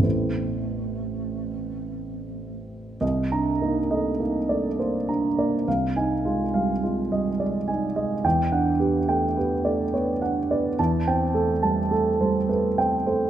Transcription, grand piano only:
X:1
M:3/4
L:1/8
Q:1/4=70
K:Am
V:1 name="Grand piano"
[A,,,A,B,CE]6 | [K:Fmix] (3[C,,e] [Db] [B,E] (3[A,e] [B,E] [A,d] (3[B,c] [Db] [B,d] | (3[C,,f] [E_a] [_A,F] (3[G,f] [A,F] [G,e] (3[A,d] [Ea] [A,e] | (3[=E,,g] [D^f] [=B,G] (3[A,g] [B,G] [A,d] (3[B,_d] [=Df] [B,=d] |
(3[=E,,a] [Cg] [A,A] (3[G,a] [A,A] [G,c] (3[A,=B] [Cg] [A,c] |]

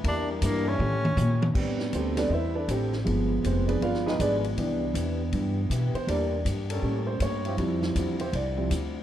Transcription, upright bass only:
X:1
M:4/4
L:1/8
Q:"Swing" 1/4=159
K:Aphr
V:1 name="Upright bass" clef=bass
E,,2 G,,2 A,,2 B,,2 | [K:Am] A,,2 D,,2 E,,2 A,,,2 | G,,,2 F,,,2 G,,,2 _A,,,2 | C,,2 E,,2 G,,2 B,, z |
E,,2 G,,2 A,,2 G,,2 | F,,2 E,,2 C,,2 D,,2 |]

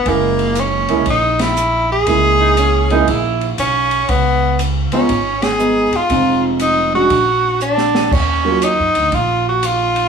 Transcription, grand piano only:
X:1
M:4/4
L:1/8
Q:"Swing" 1/4=119
K:Gb
V:1 name="Grand piano"
[A,B,D_F]3 [A,B,DF] z4 | [A,B,D_F]3 [A,B,DF] z4 | z3 [A,CEF] z2 [A,CEA] z | [A,=CEF]3 [A,D=DG] z4 |
z [G,B,DF] z6 |]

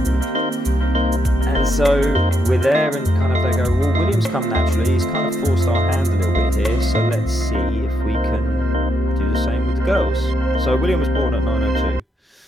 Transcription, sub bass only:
X:1
M:4/4
L:1/16
Q:"Swing 16ths" 1/4=100
K:Cdor
V:1 name="Sub bass" clef=bass
C,, z3 C,,6 G,,,4 F,,2 | F,, z3 F,,6- F,, A,, z2 E,,2 | F,, z3 F,,6 C,,4 A,,2 | C,,16- |
C,,16 |]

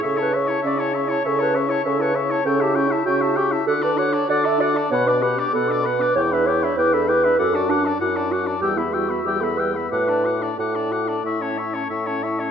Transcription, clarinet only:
X:1
M:4/4
L:1/16
Q:1/4=97
K:A
V:1 name="Clarinet"
A B c2 d2 c2 A B c2 A B c2 | [K:D] A G E2 F2 G2 A B c2 d e d2 | c B G2 A2 B2 c B c2 B A B2 | A F D2 E2 F2 G E F2 G A B2 |
B3 z A8 z4 |]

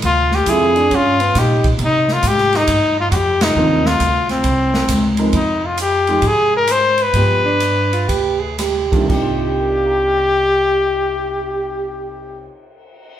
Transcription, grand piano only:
X:1
M:4/4
L:1/8
Q:"Swing" 1/4=134
K:Cm
V:1 name="Grand piano"
z8 | z8 | z8 | z8 |
z8 | z2 [Bdfbd'f'b']6- | [Bdfbd'f'b']8 |]
V:2 name="Grand piano"
z2 [D,F,A,CF] z4 z | z8 | [E,B,CDF] z6 [F,A,CEB] | z3 [F,A,EG] z4 |
[F,A,=B,G] z6 [C,,E,_B,DF] | [C,B,DEF]8- | [C,B,DEF]8 |]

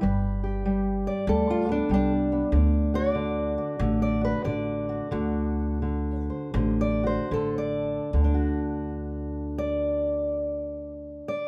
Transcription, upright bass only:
X:1
M:4/4
L:1/8
Q:"Swing" 1/4=88
K:Dmix
V:1 name="Upright bass" clef=bass
G,,,4 D,,2 C,,2 | D,,4 A,,,2 A,,,2 | D,,4 A,,,2 A,,,2 | D,,8 |]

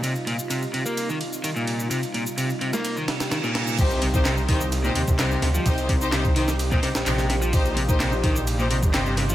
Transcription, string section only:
X:1
M:4/4
L:1/16
Q:1/4=128
K:Cm
V:1 name="String section"
z16 | z16 | [EGc]2 z [EGc]2 z [EGc] z2 [EGc] z2 [EGc] z3 | [EGc]2 z [EGc]2 z [EGc] z2 [EGc] z2 [EGc] z3 |
[EGc]2 z [EGc]2 z [EGc] z2 [EGc] z2 [EGc] z3 |]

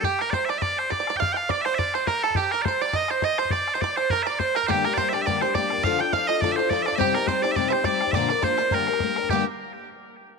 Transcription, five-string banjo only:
X:1
M:4/4
L:1/16
Q:"Swing" 1/4=208
K:Gm
V:1 name="Five-string banjo"
G2 B2 c2 d2 d4 (3d2 d2 d2 | f2 f2 d2 c2 d2 c2 B2 A2 | G2 B2 c2 d2 e2 c2 e2 c2 | d3 c d2 c2 B2 d2 c2 B2 |
G2 B2 c2 d2 d2 c2 d4 | f2 g2 f2 e2 d2 c2 d2 d2 | G2 B2 c2 d2 d2 c2 d4 | d2 d2 c2 c2 B6 z2 |
G2 z12 z2 |]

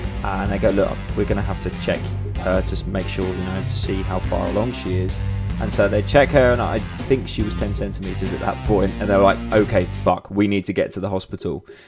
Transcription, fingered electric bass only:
X:1
M:4/4
L:1/8
Q:"Swing" 1/4=95
K:Flyd
V:1 name="Fingered electric bass" clef=bass
G,,, F,,, G,,, F,,, G,,, F,,, G,,, F,, | G,,, G,,, C,, G,,, G,,, C,,2 G,,, | G,,, z G,,, F,,, G,,, F,,, G,,, F,, | G,,, G,,, C,, _B,,,3 G,,,2 |]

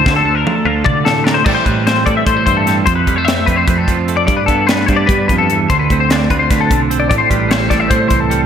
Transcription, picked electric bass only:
X:1
M:7/8
L:1/16
Q:1/4=149
K:Dm
V:1 name="Picked electric bass" clef=bass
D,,2 D,,2 z2 D,,2 D,6 | [K:Am] A,, z A,,4 A,,2 A,,2 G,,4 | F,,2 F,,4 F,,2 F,,2 F,,4 | G,, z G,,4 G,,2 G,2 G,,4 |
D,,2 D,,4 D,,2 D,,2 B,,,4 | A,,, z A,,,4 A,,,2 A,,2 C,,4 |]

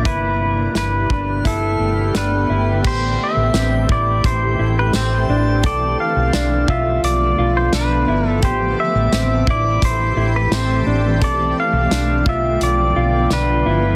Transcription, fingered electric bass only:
X:1
M:4/4
L:1/16
Q:1/4=86
K:Am
V:1 name="Fingered electric bass" clef=bass
G,,,4 G,,,2 G,,,2 G,,,2 G,,,2 G,,,2 G,,,2 | A,,,2 z A,,, A,,,2 A,,,2 A,,,2 A,,,2 A,,,2 A,,,2 | B,,,2 z B,,, z2 B,,,2 B,,,2 B,,,2 B,,,2 G,,,2 | A,,,2 z A,,, A,,,2 A,,,2 A,,,2 A,,,2 A,,,2 A,,,2 |
B,,,2 z B,,, z2 B,,,2 B,,,2 B,,,2 B,,,2 G,,,2 |]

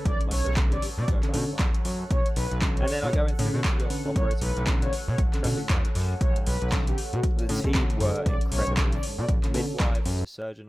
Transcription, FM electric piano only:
X:1
M:4/4
L:1/16
Q:"Swing 16ths" 1/4=117
K:Bm
V:1 name="FM electric piano"
[D,CA]4 [D,CA]2 z3 [D,CA] [D,CA] z4 z | z4 [D,CA]2 z4 [D,CA]4 [D,CB] [D,CA]- | [D,CA] z3 [D,CA]2 z3 [D,CA] [D,CA] z4 z | z4 [D,CA]2 z4 [D,CA] [D,CA]4- [D,CA]- |
[D,CA]4 [D,CA]2 z3 [D,CA] [D,CA] z4 z |]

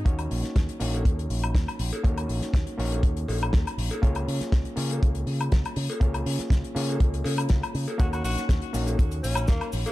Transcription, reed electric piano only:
X:1
M:4/4
L:1/8
Q:1/4=121
K:Ebm
V:1 name="Reed electric piano"
[B,DEGd]3 [B,DEGd]4- [B,DEGd] | [B,DEGd]3 [B,DEGd]4- [B,DEGd] | [B,DFAd]3 [B,DFAd]4- [B,DFAd] | [B,DFAd]3 [B,DFAd]4- [B,DFAd] |
[B,DEGd]3 [B,DEGd]4- [B,DEGd] |]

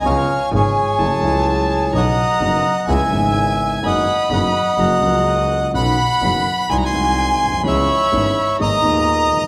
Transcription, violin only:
X:1
M:4/4
L:1/8
Q:1/4=126
K:B
V:1 name="Violin"
g4 =a4 | a4 g4 | b4 a3 z | b4 g4 |
b4 a4 |]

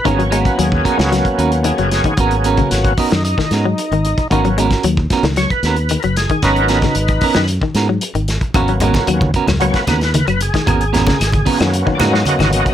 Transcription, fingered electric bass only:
X:1
M:4/4
L:1/16
Q:1/4=113
K:G#m
V:1 name="Fingered electric bass" clef=bass
G,,,4 D,,2 z C,,2 z D,,3 F,,,2 z | G,,,4 G,,,2 z F,,2 z G,,2 z G,,,2 z | G,,,4 D,,2 z C,,2 z D,,3 F,,,2 z | G,,,4 G,,,2 z F,,2 z G,,2 z G,,,2 z |
G,,,4 D,,2 z C,,2 z D,,3 F,,,2 z | G,,,4 G,,,2 z F,,2 z G,,2 z G,,,2 z |]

